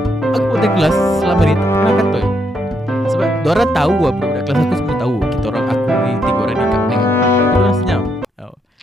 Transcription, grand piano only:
0.00 0.16 D3 medium
0.00 0.16 D4 medium
0.00 0.16 D5 medium
0.22 0.36 C3 medium
0.22 0.36 C4 medium
0.22 0.36 C5 medium
0.38 0.52 C3 medium
0.38 0.52 C4 medium
0.38 0.52 C5 medium
0.55 0.83 E3 medium
0.55 0.83 E4 medium
0.55 0.83 E5 medium
0.89 1.16 C4 medium
0.89 1.16 C5 medium
0.89 1.16 C6 medium
1.22 1.49 G3 medium
1.22 1.49 G4 medium
1.22 1.49 G5 medium
1.55 1.83 D3 medium
1.55 1.83 D4 medium
1.55 1.83 D5 medium
1.88 2.02 B2 medium
1.88 2.02 B3 medium
1.88 2.02 B4 medium
2.05 2.19 D3 medium
2.05 2.19 D4 medium
2.05 2.19 D5 medium
2.21 2.49 B3 medium
2.21 2.49 B4 medium
2.21 2.49 B5 medium
2.55 2.82 D3 medium
2.55 2.82 D4 medium
2.55 2.83 D5 medium
2.88 3.02 C3 medium
2.88 3.02 C4 medium
2.88 3.02 C5 medium
3.05 3.19 C3 medium
3.05 3.19 C4 medium
3.05 3.19 C5 medium
3.21 3.49 E3 medium
3.21 3.49 E4 medium
3.21 3.49 E5 medium
3.55 3.82 C4 medium
3.55 3.83 C5 medium
3.55 3.83 C6 medium
3.88 4.16 G3 medium
3.88 4.16 G4 medium
3.88 4.16 G5 medium
4.21 4.49 D3 medium
4.21 4.49 D4 medium
4.21 4.49 D5 medium
4.54 4.68 B2 medium
4.54 4.69 B3 medium
4.54 4.69 B4 medium
4.72 4.85 D3 medium
4.72 4.85 D4 medium
4.72 4.86 D5 medium
4.88 5.16 B3 medium
4.88 5.16 B4 medium
4.88 5.16 B5 medium
5.21 5.49 D3 medium
5.21 5.49 D4 medium
5.21 5.49 D5 medium
5.55 5.69 C3 medium
5.55 5.69 C4 medium
5.55 5.69 C5 medium
5.71 5.85 C3 medium
5.71 5.85 C4 medium
5.71 5.86 C5 medium
5.88 6.15 E3 medium
5.88 6.15 E4 medium
5.88 6.16 E5 medium
6.22 6.49 C4 medium
6.22 6.49 C5 medium
6.22 6.49 C6 medium
6.55 6.82 G3 medium
6.55 6.82 G4 medium
6.55 6.83 G5 medium
6.88 7.16 D3 medium
6.88 7.16 D4 medium
6.88 7.16 D5 medium
7.22 7.35 B2 medium
7.22 7.36 B3 medium
7.22 7.36 B4 medium
7.39 7.52 D3 medium
7.39 7.52 D4 medium
7.39 7.52 D5 medium
7.55 7.82 B3 medium
7.55 7.82 B4 medium
7.55 7.82 B5 medium
7.88 8.15 D3 medium
7.88 8.16 D4 medium
7.88 8.16 D5 medium

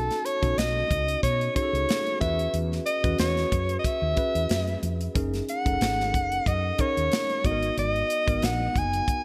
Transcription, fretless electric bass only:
0.42 0.54 B1 medium
0.57 0.82 B1 medium
0.91 1.15 C#2 medium
1.23 1.48 B2 medium
1.73 1.85 C#2 medium
2.21 2.46 E2 medium
2.54 2.78 E2 medium
3.04 3.15 E2 medium
3.19 3.44 E2 medium
3.52 3.77 F#2 medium
4.02 4.13 D#2 medium
4.35 4.46 E2 medium
4.50 4.75 F#2 medium
4.83 5.07 F2 medium
5.15 5.40 F#1 medium
5.66 5.77 F#1 medium
5.81 6.14 G#1 medium
6.14 6.38 F#1 medium
6.46 6.71 F#2 medium
6.97 7.08 D#2 medium
7.45 7.69 G#1 medium
7.77 8.02 G#1 loud
8.28 8.39 G#1 medium
8.43 8.67 A#1 loud
8.76 9.00 F#1 medium

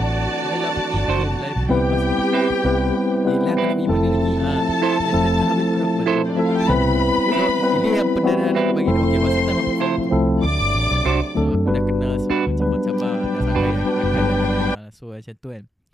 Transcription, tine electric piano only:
0.00 1.66 E3 soft
0.00 1.66 F#3 soft
0.00 1.67 C4 soft
0.00 1.03 F#5 medium
1.69 2.28 G3 medium
1.69 2.29 B3 medium
1.69 2.29 C4 medium
1.69 2.29 E4 medium
1.69 2.30 B4 loud
2.63 3.03 G3 medium
2.63 3.04 B3 medium
2.63 3.04 C4 medium
2.63 3.04 E4 medium
2.63 3.04 B4 medium
3.25 3.65 G3 medium
3.25 3.66 B3 medium
3.25 3.66 C4 medium
3.25 3.66 E4 medium
3.25 3.66 B4 medium
3.87 4.88 F3 medium
3.87 4.88 A3 medium
3.87 4.89 C4 medium
3.87 4.89 E4 medium
3.87 4.89 A4 loud
5.12 5.92 F3 medium
5.12 5.92 A3 medium
5.12 5.93 C4 medium
5.12 5.93 E4 medium
5.12 5.93 A4 loud
6.37 6.58 F3 medium
6.37 6.58 A3 medium
6.37 6.58 C4 medium
6.37 6.59 E4 medium
6.37 6.59 A4 medium
6.68 7.27 G3 medium
6.68 7.27 B3 medium
6.68 7.28 C4 medium
6.68 7.28 E4 medium
6.68 7.28 B4 loud
7.62 8.02 G3 medium
7.62 8.02 B3 medium
7.62 8.02 C4 medium
7.62 8.03 E4 medium
7.62 8.03 B4 loud
8.23 8.64 G3 medium
8.23 8.64 B3 medium
8.23 8.64 C4 medium
8.23 8.65 E4 medium
8.23 8.65 F#4 loud
8.86 9.87 F3 medium
8.86 9.87 A3 medium
8.86 9.87 C4 medium
8.86 9.88 E4 medium
8.86 9.88 A4 medium
10.10 10.42 F3 medium
10.10 10.43 A3 medium
10.10 10.43 C4 medium
10.10 10.43 E4 medium
10.10 10.43 A4 medium
11.35 11.56 F#3 medium
11.35 11.57 A3 medium
11.35 11.57 C4 medium
11.35 11.57 D4 medium
11.35 11.57 A4 medium
11.65 12.26 G3 medium
11.65 12.26 B3 medium
11.65 12.26 D4 medium
11.65 12.26 F#4 medium
11.65 12.27 B4 loud
12.59 13.41 F#3 medium
12.59 13.40 G3 medium
12.59 13.40 B3 medium
12.59 13.40 D4 medium
12.59 13.41 B4 medium
13.85 14.06 G3 medium
13.85 14.06 B3 medium
13.85 14.06 D4 medium
13.85 14.07 F#4 medium
13.85 14.07 B4 medium
14.16 14.75 F#3 medium
14.16 14.75 G3 medium
14.16 14.75 B3 medium
14.16 14.75 D4 medium
14.16 14.75 B4 loud

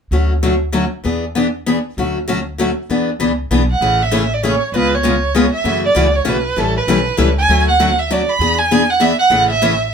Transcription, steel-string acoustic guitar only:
0.12 0.32 D3 soft
0.12 0.32 F#3 soft
0.12 0.32 A3 medium
0.12 0.32 C#4 medium
0.12 0.32 F#4 medium
0.43 0.54 D3 medium
0.43 0.54 F#3 medium
0.43 0.54 A3 medium
0.43 0.54 C#4 medium
0.43 0.54 F#4 medium
0.72 0.84 D3 medium
0.72 0.84 F#3 medium
0.72 0.84 A3 medium
0.72 0.85 C#4 medium
0.72 0.84 F#4 medium
1.04 1.24 E3 soft
1.04 1.24 B3 soft
1.04 1.24 D4 medium
1.04 1.25 G#4 medium
1.35 1.46 E3 medium
1.35 1.46 B3 medium
1.35 1.47 D4 medium
1.35 1.46 G#4 medium
1.66 1.77 E3 medium
1.66 1.77 B3 medium
1.66 1.77 D4 medium
1.66 1.78 G#4 medium
1.98 2.17 D3 medium
1.98 2.17 F#3 medium
1.98 2.17 A3 medium
1.98 2.17 C#4 medium
1.98 2.18 F#4 medium
2.28 2.39 D3 medium
2.28 2.38 F#3 medium
2.28 2.39 A3 medium
2.28 2.39 C#4 medium
2.28 2.39 F#4 medium
2.58 2.69 D3 medium
2.58 2.69 F#3 medium
2.58 2.70 A3 medium
2.58 2.70 C#4 medium
2.58 2.70 F#4 medium
2.90 3.09 E3 medium
2.90 3.09 B3 medium
2.90 3.09 D4 medium
2.90 3.09 G#4 soft
3.20 3.30 E3 medium
3.20 3.31 B3 medium
3.20 3.31 D4 medium
3.20 3.31 G#4 medium
3.51 3.61 E3 medium
3.51 3.61 B3 medium
3.51 3.62 D4 medium
3.51 3.62 G#4 medium
3.81 4.00 C#3 medium
3.81 4.01 E3 soft
3.81 4.01 A3 medium
3.81 4.01 C#4 medium
3.81 4.01 G#4 medium
4.11 4.22 C#3 medium
4.11 4.22 E3 medium
4.11 4.22 A3 medium
4.11 4.23 C#4 medium
4.11 4.23 G#4 medium
4.43 4.53 C#3 medium
4.43 4.53 E3 medium
4.43 4.54 A3 medium
4.43 4.54 C#4 medium
4.43 4.54 G#4 medium
4.74 4.93 C#3 medium
4.74 4.93 G#3 medium
4.74 4.93 B3 soft
4.74 4.94 F4 medium
4.74 4.93 G#4 medium
5.03 5.14 C#3 medium
5.03 5.14 G#3 medium
5.03 5.15 B3 medium
5.03 5.15 F4 medium
5.03 5.15 G#4 medium
5.35 5.45 C#3 medium
5.35 5.45 G#3 medium
5.35 5.45 B3 medium
5.35 5.45 F4 medium
5.35 5.46 G#4 medium
5.64 5.84 C#3 medium
5.64 5.84 E3 medium
5.64 5.84 A3 medium
5.64 5.85 C#4 medium
5.64 5.84 F#4 medium
5.95 6.06 C#3 medium
5.95 6.06 E3 medium
5.95 6.06 A3 medium
5.95 6.06 C#4 medium
5.95 6.06 F#4 medium
6.25 6.36 C#3 medium
6.25 6.36 E3 medium
6.25 6.36 A3 medium
6.25 6.36 C#4 medium
6.25 6.36 F#4 medium
6.56 6.76 E3 medium
6.56 6.76 G3 medium
6.56 6.77 C#4 medium
6.56 6.76 E4 medium
6.56 6.77 A4 medium
6.88 6.98 E3 medium
6.88 6.98 G3 medium
6.88 6.99 C#4 medium
6.88 6.98 E4 medium
6.88 6.99 A4 medium
7.17 7.28 E3 medium
7.17 7.28 G3 medium
7.17 7.29 C#4 medium
7.17 7.28 E4 medium
7.17 7.29 A4 medium
7.49 7.68 D3 medium
7.49 7.68 F#3 medium
7.49 7.69 A3 medium
7.49 7.69 C#4 medium
7.49 7.69 F#4 medium
7.80 7.90 D3 medium
7.80 7.90 F#3 medium
7.80 7.90 A3 medium
7.80 7.90 C#4 medium
7.80 7.91 F#4 medium
8.11 8.21 D3 medium
8.11 8.21 F#3 medium
8.11 8.21 A3 medium
8.11 8.21 C#4 medium
8.11 8.21 F#4 medium
8.41 8.60 E3 medium
8.41 8.60 B3 medium
8.41 8.60 D4 medium
8.41 8.60 G#4 medium
8.71 8.81 E3 medium
8.71 8.82 B3 medium
8.71 8.82 D4 medium
8.71 8.82 G#4 loud
9.00 9.11 E3 medium
9.00 9.11 B3 medium
9.00 9.11 D4 medium
9.00 9.12 G#4 medium
9.30 9.50 C#3 medium
9.30 9.50 E3 soft
9.30 9.51 A3 medium
9.30 9.51 C#4 medium
9.30 9.51 G#4 medium
9.62 9.73 C#3 medium
9.62 9.73 E3 medium
9.62 9.73 A3 medium
9.62 9.73 C#4 medium
9.62 9.73 G#4 loud

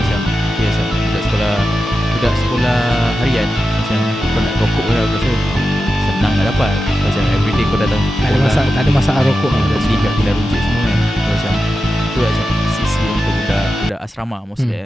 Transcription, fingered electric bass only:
0.00 0.15 E1 medium
0.26 0.48 A1 loud
0.59 0.81 A1 medium
0.92 1.14 A1 loud
1.25 1.47 A1 medium
1.58 1.80 A1 medium
1.92 2.13 A1 medium
2.25 2.46 G1 loud
2.57 2.79 A1 medium
2.91 3.12 A1 loud
3.23 3.45 A1 medium
3.57 3.79 A1 loud
3.90 4.12 A2 medium
4.23 4.45 E1 loud
4.55 4.77 A1 loud
4.89 5.10 A1 loud
5.22 5.54 G1 loud
5.55 5.77 G1 loud
5.88 6.10 G1 loud
6.21 6.43 G1 loud
6.54 6.76 G1 medium
6.87 7.09 G1 loud
7.20 7.42 G1 medium
7.53 7.75 E1 loud
7.86 8.08 G1 medium
8.19 8.41 G1 loud
8.52 8.74 G1 medium
8.85 9.07 G1 loud
9.19 9.40 G2 medium
9.51 9.73 D2 medium
9.85 10.06 G1 medium
10.18 10.39 G1 medium
10.51 10.72 E1 medium
10.84 11.05 A1 loud
11.16 11.38 A1 medium
11.50 11.72 A1 medium
11.84 12.05 A1 medium
12.16 12.38 A1 loud
12.50 12.71 A1 medium
12.82 13.04 G1 medium
13.15 13.37 A1 medium
13.48 13.70 A1 loud
13.83 13.89 A1 medium

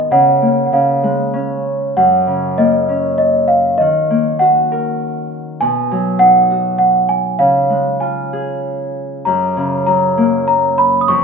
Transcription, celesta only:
0.12 0.65 F#5 medium
0.66 0.73 F#5 soft
0.73 1.62 F5 medium
1.97 2.60 F#5 medium
2.58 3.17 D#5 medium
3.18 3.50 D#5 medium
3.48 3.80 F5 medium
3.78 4.41 D#5 medium
4.39 5.26 F#5 medium
5.61 6.22 G#5 loud
6.19 6.77 F#5 medium
6.79 7.10 F#5 medium
7.09 7.41 G#5 medium
7.39 7.97 F5 medium
8.00 8.90 G#5 medium
9.25 9.85 A#5 medium
9.87 10.46 A#5 medium
10.48 10.79 A#5 medium
10.78 11.02 B5 medium
11.01 11.08 D#6 medium
11.08 11.23 C#6 medium

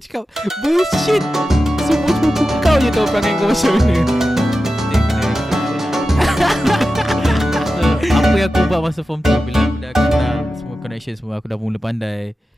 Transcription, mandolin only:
0.36 0.41 E5 medium
0.50 0.65 F#5 medium
0.64 0.78 D5 medium
0.79 0.92 E5 medium
0.94 1.33 E5 medium
1.35 1.62 C#5 medium
1.66 1.78 C#5 medium
1.79 1.93 D5 medium
1.91 2.07 E5 medium
2.08 2.21 D5 medium
2.23 2.36 C#5 medium
2.36 2.66 D5 medium
2.65 2.80 E5 medium
2.81 2.95 F#5 medium
2.93 3.07 D5 medium
3.07 3.22 E5 medium
3.23 3.67 E5 medium
3.65 3.92 C#5 medium
3.95 4.08 C#5 medium
4.08 4.23 D5 medium
4.21 4.35 F#5 medium
4.37 4.51 E5 medium
4.53 4.58 D5 medium
4.66 4.93 E5 medium
4.94 5.09 E5 medium
5.10 5.23 F#5 medium
5.22 5.36 D5 medium
5.35 5.50 E5 medium
5.53 5.93 E5 medium
5.94 6.23 C#5 medium
6.25 6.37 C#5 medium
6.37 6.51 D5 medium
6.51 6.65 E5 medium
6.67 6.80 D5 medium
6.82 6.95 C#5 medium
6.95 7.25 D5 medium
7.25 7.38 E5 medium
7.40 7.54 F#5 medium
7.53 7.58 D5 medium
7.67 7.82 E5 medium
7.82 7.92 C#5 medium
7.82 7.92 D5 medium
7.82 7.92 F#5 medium
8.10 8.20 C#5 medium
8.10 8.20 D5 medium
8.10 8.20 F#5 medium
8.23 8.33 C#5 medium
8.23 8.34 D5 medium
8.23 8.34 F#5 medium
8.55 8.64 C#5 medium
8.55 8.64 D5 medium
8.55 8.64 F#5 medium
9.25 9.35 C#5 medium
9.25 9.34 D5 medium
9.25 9.35 F#5 medium
9.54 9.64 C#5 medium
9.54 9.64 D5 medium
9.54 9.64 F#5 medium
9.95 10.05 C#5 medium
9.95 10.05 D5 medium
9.95 10.05 F#5 medium
10.11 10.38 D5 medium

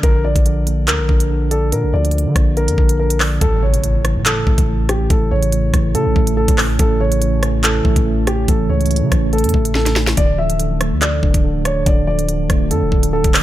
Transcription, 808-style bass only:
0.03 0.34 A#1 loud
0.36 0.89 A#1 loud
0.88 1.01 D2 loud
0.99 1.08 A#1 loud
1.09 1.74 A#1 loud
1.73 1.85 A#2 loud
1.84 1.93 A#1 loud
1.94 2.27 D2 loud
2.26 2.35 D3 loud
2.36 2.70 A#1 loud
2.68 2.78 F2 loud
2.78 3.39 A#1 loud
3.41 4.17 A1 loud
4.16 4.45 A2 loud
4.47 4.57 A1 loud
4.58 5.08 A1 loud
5.10 5.31 A1 loud
5.31 5.72 A1 loud
5.74 5.96 A1 loud
5.95 6.07 C#3 loud
6.06 6.15 A1 loud
6.16 6.47 A1 loud
6.48 6.78 A1 loud
6.79 7.81 A1 loud
7.85 7.96 A1 loud
7.96 8.46 A1 loud
8.48 8.69 A1 loud
8.70 9.03 C#2 loud
9.02 9.11 C#3 loud
9.12 9.46 A1 loud
9.44 9.54 E2 loud
9.54 10.15 A1 loud
10.17 10.93 D1 loud
10.92 11.21 D2 loud
11.23 11.34 D1 loud
11.34 11.84 D1 loud
11.86 12.07 D1 loud
12.08 12.48 D1 loud
12.50 12.72 D1 loud
12.71 12.84 F2 loud
12.82 12.91 D1 loud
12.92 13.23 D1 loud
13.24 13.42 D1 loud

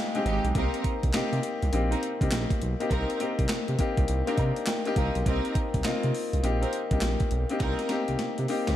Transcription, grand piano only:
0.00 0.15 G#3 medium
0.00 0.15 C4 medium
0.00 0.16 D#4 medium
0.00 0.16 G4 loud
0.00 0.57 A#4 loud
0.00 0.24 F5 medium
0.00 0.57 G5 medium
0.00 0.57 G#5 medium
0.00 0.57 A#5 medium
0.15 0.53 G#3 medium
0.15 0.53 C4 medium
0.15 0.53 D#4 medium
0.15 0.53 G4 loud
0.26 0.53 D#5 medium
0.55 1.11 A#3 medium
0.55 1.11 C4 medium
0.55 1.11 D#4 medium
0.55 1.11 G4 medium
1.14 1.69 A#3 loud
1.14 1.69 C4 medium
1.14 1.70 D#4 medium
1.14 1.70 G4 loud
1.72 2.16 A#3 medium
1.72 2.17 C4 medium
1.72 2.17 D#4 medium
1.72 2.17 G4 medium
2.21 2.74 A#3 medium
2.21 2.74 C4 medium
2.21 2.74 D#4 medium
2.21 2.75 G4 medium
2.80 3.17 A#3 medium
2.80 3.18 C4 medium
2.80 3.18 D#4 medium
2.80 3.18 G4 medium
3.20 3.75 A#3 medium
3.20 3.76 C4 medium
3.20 3.76 D#4 medium
3.20 3.76 G4 medium
3.79 4.23 A#3 medium
3.79 4.23 C4 medium
3.79 4.23 D#4 medium
3.79 4.23 G4 loud
4.27 4.80 A#3 loud
4.27 4.80 C4 medium
4.27 4.32 D4 medium
4.27 4.81 G4 loud
4.35 4.84 D#4 medium
4.39 4.66 A#5 medium
4.68 4.95 G5 medium
4.86 5.23 A#3 medium
4.86 5.24 C4 medium
4.86 5.24 D#4 medium
4.86 5.24 G4 loud
4.97 5.24 F5 medium
5.26 5.81 A#3 medium
5.26 5.82 C4 medium
5.26 5.82 D#4 medium
5.26 5.82 G4 medium
5.84 6.40 A#3 loud
5.84 6.40 C4 medium
5.84 6.40 D#4 medium
5.84 6.41 F4 loud
6.43 6.87 A#3 medium
6.43 6.87 C4 medium
6.43 6.87 D#4 medium
6.43 6.88 G4 medium
6.92 7.45 A#3 medium
6.92 7.45 C4 medium
6.92 7.45 D#4 medium
6.92 7.45 G4 medium
7.50 7.88 A#3 medium
7.50 7.88 C4 medium
7.50 7.88 D#4 medium
7.50 7.88 G4 medium
7.90 8.46 A#3 medium
7.90 8.46 C4 medium
7.90 8.46 D#4 medium
7.90 8.46 G4 loud
8.49 8.76 A#3 medium
8.49 8.76 C4 medium
8.49 8.76 D#4 medium
8.49 8.76 G4 loud

